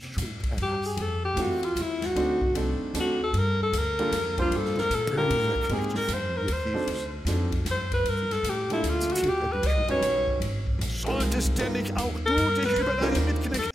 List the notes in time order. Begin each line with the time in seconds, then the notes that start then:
Already playing: C3
0.17 A2, hi-hat pedal, ride
0.43 muted upright bass stroke, kick, ride
0.57 G2, ride
0.63 G4
0.86 G#4
0.97 F2, ride
1.01 A4
1.25 G4
1.36 E2 A3 C4 E4 F4 G4, hi-hat pedal, ride
1.41 F#4
1.63 F4, ride
1.75 D#2, hi-hat pedal, ride
1.81 E4
2.02 F#4, snare, ride
2.15 D2 A3 C4 D4 D#4 F#4, ride
2.41 kick
2.55 C2 A3 C4 D4 D#4 A4, ride
2.94 D#2 A3 C4 D4 D#4 A4, hi-hat pedal, ride
3.00 F#4
3.24 A4
3.33 G2, ride
3.38 A#4
3.63 A4
3.73 D2, hi-hat pedal, ride
3.78 A#4
3.99 G3 A#3 D4 F4 A4, ride
4.11 F2, snare, hi-hat pedal, ride
4.38 G3 A#3 D4 F4 C5, kick, ride
4.51 G2, ride
4.57 A4
4.65 snare
4.78 A#4, snare
4.90 A#2, hi-hat pedal, ride
4.95 A4
5.17 G3 D4 F4 G4 A#4
5.30 A2, ride
5.55 kick
5.69 G#2 G#3 A#3 C4 D#4 G4, ride
5.73 G#4
5.95 A#4, snare
6.08 F2, hi-hat pedal, ride
6.13 C5
6.37 A#4
6.48 D#2, hi-hat pedal, ride
6.53 C5
6.74 F#3 C4 D4 D#4 A4
6.87 D2, ride
7.25 F2 F#3 C4 D4 D#4 A4, snare, hi-hat pedal, ride
7.52 kick, ride
7.65 F#2, snare, hi-hat pedal, ride
7.71 C5
7.91 B4, kick, ride
8.04 G2, ride
8.09 A#4
8.31 A4, snare, ride
8.43 A2, hi-hat pedal, ride
8.49 G4
8.70 G3 A#3 D4 E4 F4 A4, ride
8.83 D2, hi-hat pedal, ride
8.89 F4
9.10 F#4, ride
9.23 D#2, ride
9.29 G4
9.52 B4
9.62 C#2, hi-hat pedal, ride
9.67 D#5
9.75 B1
9.88 G1 G3 C#4 D#4 F#4 B4 C#5, ride
10.01 B1, hi-hat pedal, ride
10.27 kick
10.40 G#1, ride
10.67 kick
10.79 A#1, hi-hat pedal, ride
11.06 G#3 C4 D#4 F4 A#4, ride
11.19 C2, snare, hi-hat pedal, ride
11.45 kick, ride
11.58 G2 G3 B3 D#4 F4 A#4, ride
11.97 D#2, hi-hat pedal, ride
12.26 A#4
12.37 G2, hi-hat pedal, ride
12.62 B4, snare, ride
12.76 C2, ride
12.82 C5
13.01 G3 D4 D#4 F4 A#4, snare
13.15 D#2, hi-hat pedal, ride
13.53 F2, hi-hat pedal, ride
13.59 A#4